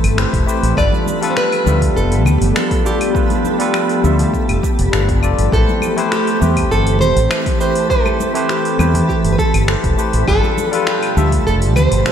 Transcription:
Already playing: ambient pad E3 A3 C4 A4, synth texture A4 B5
0.04 fretless electric bass G1, open hi-hat, cabasa, claves
0.16 tine electric piano A3 E4 G4 B4 C5, finger snap, cabasa
0.33 fretless electric bass E1, kick, open hi-hat, cabasa
0.46 tine electric piano A3 E4 G4 B4 C5, cabasa
0.63 fretless electric bass A1, open hi-hat, cabasa
0.76 fretless electric bass G1, ambient pad F3 B3 G4, tine electric piano G3 D4 F4 A4 B4, nylon-string guitar D5, kick, cabasa, claves
0.93 high conga, cabasa
1.06 high conga, cabasa
1.21 tine electric piano G3 D4 F4 A4 B4, open hi-hat, cabasa
1.30 nylon-string guitar C5
1.37 nylon-string guitar B4, finger snap, cabasa
1.52 open hi-hat, cabasa, claves
1.65 fretless electric bass D2, tine electric piano G3 D4 F4 A4 E5, high conga, cabasa
1.82 kick, open hi-hat, cabasa
1.96 fretless electric bass F1, nylon-string guitar A4, cabasa
2.12 open hi-hat, cabasa
2.25 fretless electric bass D2, low conga, cabasa, claves
2.41 fretless electric bass G1, open hi-hat, cabasa
2.54 tine electric piano G3 D4 F4 A4 B4, nylon-string guitar A4, finger snap, cabasa
2.71 kick, open hi-hat, cabasa
2.83 tine electric piano G3 D4 F4 A4 D5, nylon-string guitar G4, cabasa
3.01 open hi-hat, cabasa, claves
3.13 tine electric piano G3 D4 F4 A4 B4, kick, cabasa
3.30 open hi-hat, high conga, cabasa
3.45 high conga, cabasa
3.58 tine electric piano G3 D4 F4 A4 B4, open hi-hat, cabasa
3.74 finger snap, cabasa, claves
3.89 open hi-hat, cabasa
4.02 fretless electric bass D2, tine electric piano G3 D4 F4 A4 E5, high conga, cabasa
4.19 open hi-hat, low conga, cabasa
4.34 kick, cabasa
4.49 fretless electric bass F1, open hi-hat, cabasa, claves
4.63 kick, cabasa
4.79 fretless electric bass F1, open hi-hat, cabasa
4.91 fretless electric bass G1, tine electric piano G3 D4 F4 A4 B4, finger snap, cabasa
5.09 kick, open hi-hat, cabasa
5.21 fretless electric bass F1, tine electric piano G3 D4 F4 A4 D5, cabasa, claves
5.39 fretless electric bass G1, open hi-hat, cabasa
5.51 fretless electric bass A1, ambient pad E3 C4, tine electric piano A3 E4 G4 B4 C5, nylon-string guitar A4, kick, cabasa
5.68 high conga, cabasa
5.82 high conga, cabasa, claves
5.96 tine electric piano A3 E4 G4 B4 C5, open hi-hat, cabasa
6.12 nylon-string guitar G4, finger snap, cabasa
6.27 open hi-hat, cabasa
6.40 fretless electric bass E2, tine electric piano A3 E4 G4 B4 C5, high conga, cabasa
6.57 kick, open hi-hat, cabasa, claves
6.71 fretless electric bass G1, nylon-string guitar A4, cabasa
6.87 open hi-hat, cabasa
7.01 fretless electric bass E1, nylon-string guitar C5, low conga, cabasa
7.16 fretless electric bass A1, open hi-hat, cabasa
7.29 tine electric piano A3 E4 G4 B4 C5, finger snap, cabasa, claves
7.46 kick, open hi-hat, cabasa
7.59 tine electric piano A3 E4 G4 B4 C5, nylon-string guitar C5, cabasa
7.75 open hi-hat, cabasa
7.89 tine electric piano A3 E4 G4 B4 C5, nylon-string guitar A4, kick, cabasa
8.06 high conga, cabasa, claves
8.20 high conga, cabasa
8.34 tine electric piano A3 E4 G4 B4 C5, open hi-hat, cabasa
8.49 nylon-string guitar G4, finger snap, cabasa
8.65 open hi-hat, cabasa
8.78 fretless electric bass E2, tine electric piano A3 E4 G4 B4 C5, high conga, cabasa, claves
8.94 open hi-hat, low conga, cabasa
9.09 nylon-string guitar G4, kick, cabasa
9.24 fretless electric bass G1, open hi-hat, cabasa
9.33 nylon-string guitar B4
9.38 nylon-string guitar A4, kick, cabasa
9.54 fretless electric bass G1, open hi-hat, cabasa, claves
9.66 tine electric piano A3 E4 G4 B4 C5, finger snap, cabasa
9.84 fretless electric bass E1, kick, open hi-hat, cabasa
9.97 tine electric piano A3 E4 G4 B4 C5, cabasa
10.13 fretless electric bass A1, open hi-hat, cabasa
10.26 fretless electric bass G1, ambient pad B2 F3 A3 G4, tine electric piano G3 D4 F4 A4 B4, nylon-string guitar A4, kick, cabasa, claves
10.43 high conga, cabasa
10.57 high conga, cabasa
10.71 tine electric piano G3 D4 F4 A4 B4, open hi-hat, cabasa
10.87 nylon-string guitar G4, finger snap, cabasa
11.03 open hi-hat, cabasa, claves
11.15 fretless electric bass D2, tine electric piano G3 D4 F4 A4 E5, high conga, cabasa
11.32 kick, open hi-hat, cabasa
11.47 fretless electric bass F1, nylon-string guitar A4, cabasa
11.62 open hi-hat, cabasa
11.76 fretless electric bass D2, nylon-string guitar C5, low conga, cabasa, claves
11.92 fretless electric bass G1, open hi-hat, cabasa
12.04 tine electric piano G3 D4 F4 A4 B4, finger snap, cabasa

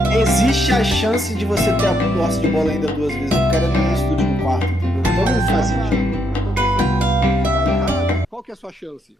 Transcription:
Already playing: upright bass C2, nylon-string guitar G3 B3 F4
0.05 cuban tres E5, high bongo
0.26 nylon-string guitar C3 G3 C4 D4 G4, cuban tres F5, high bongo, claves
0.47 nylon-string guitar C4 D4 G4, cuban tres G5
0.69 nylon-string guitar C3 G3 C4 D4 G4, high bongo
0.91 upright bass F2, nylon-string guitar C4 D4 G4, cuban tres A5
1.13 muted nylon-string guitar stroke, high bongo, claves
1.35 nylon-string guitar A3 C4 F4
1.56 upright bass A1, nylon-string guitar C3 F3 A3 C4 F4, cuban tres E5, high bongo, low bongo, claves
1.79 cuban tres D5
2.00 nylon-string guitar E3 G3 C4 E4, high bongo
2.22 nylon-string guitar G3 C4 E4, high bongo
2.43 nylon-string guitar E3 G3 C4 E4, high bongo, claves
2.65 upright bass G1, nylon-string guitar G3 C4 E4, high bongo
2.87 muted nylon-string guitar stroke, high bongo
3.09 nylon-string guitar B3 F4, claves
3.30 upright bass C2, nylon-string guitar G3 B3 F4, cuban tres E5, high bongo, low bongo
3.53 cuban tres D5, high bongo
3.74 nylon-string guitar C3 G3 C4 D4 G4, high bongo, claves
3.96 nylon-string guitar C4 D4 G4
4.18 nylon-string guitar C3 G3 C4 D4 G4, high bongo
4.39 upright bass F2, nylon-string guitar C4 D4 G4
4.60 muted nylon-string guitar stroke, high bongo, claves
4.82 nylon-string guitar A3 C4 F4
5.04 upright bass A1, nylon-string guitar C3 F3 A3 C4 F4, cuban tres A5, high bongo, low bongo, claves
5.26 cuban tres G5
5.47 nylon-string guitar E3 G3 C4 E4, high bongo
5.69 nylon-string guitar G3 C4 E4, high bongo
5.90 nylon-string guitar E3 G3 C4 E4, high bongo, claves
6.12 upright bass G1, nylon-string guitar G3 C4 E4, high bongo
6.34 muted nylon-string guitar stroke, high bongo
6.56 nylon-string guitar B3 F4, cuban tres B4, claves
6.78 upright bass C2, nylon-string guitar G3 B3 F4, cuban tres G5, high bongo, low bongo
7.01 cuban tres F5, high bongo
7.22 nylon-string guitar C3 G3 C4 D4 G4, high bongo, claves
7.44 nylon-string guitar C4 D4 G4, cuban tres E5
7.66 nylon-string guitar C3 G3 C4 D4 G4, high bongo
7.87 upright bass F2, nylon-string guitar C4 D4 G4, cuban tres D5
8.09 muted nylon-string guitar stroke, high bongo, claves

